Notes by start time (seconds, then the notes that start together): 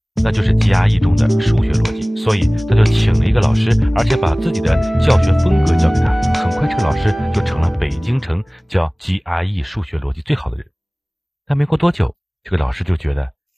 0.17 A1 A3, kick, cabasa
0.34 cabasa
0.45 A1
0.61 A3, finger snap, cabasa
0.74 cabasa
0.90 cabasa
1.01 G1 D4
1.18 A2, cabasa
1.29 G4, cabasa
1.46 A1 E4, cabasa
1.57 A3, kick
1.74 A1, cabasa
1.85 finger snap, cabasa
2.02 A3, cabasa
2.30 cabasa
2.42 A1 D4, kick, cabasa
2.58 cabasa
2.70 A1 G4
2.86 E4, finger snap, cabasa
2.98 A3, cabasa
3.14 cabasa
3.26 G1, kick
3.42 A2 A3, cabasa
3.54 cabasa
3.70 A1, cabasa
3.82 D4, kick
3.98 A1, cabasa
4.10 G4, finger snap, cabasa
4.26 E4, kick, cabasa
4.38 A3
4.54 cabasa
4.66 E1 G3 D4 E4 B4 E5, kick, cabasa
4.82 A3, cabasa
4.94 E1
5.10 finger snap, cabasa
5.22 D4, cabasa
5.39 cabasa
5.50 D2 G4 F#5
5.66 E2 E4, cabasa
5.78 A3, cabasa
5.94 E1, cabasa
6.06 F#5, kick
6.22 E1 A3, cabasa
6.34 finger snap, cabasa
6.51 cabasa
6.63 D4 G5
6.79 cabasa
6.90 E1 G4, kick, cabasa
7.07 E4, cabasa
7.18 E1 A3
7.34 finger snap, cabasa
7.47 cabasa
7.62 A3, cabasa
7.74 D2, kick
7.90 E2, cabasa
8.03 D4, cabasa
8.18 E1, cabasa
8.30 A4, kick
8.46 B1 E4, cabasa
8.58 A3, finger snap, cabasa
8.75 E1, kick, cabasa
9.03 E4, cabasa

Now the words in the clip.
那就是 GRE 中的数学逻辑。所以他就请了一个老师，而且把自己的教学风格教给他。很快，这个老师就成了北京城教 GRE 数学逻辑最好的人。但没过多久，这个老师就觉得。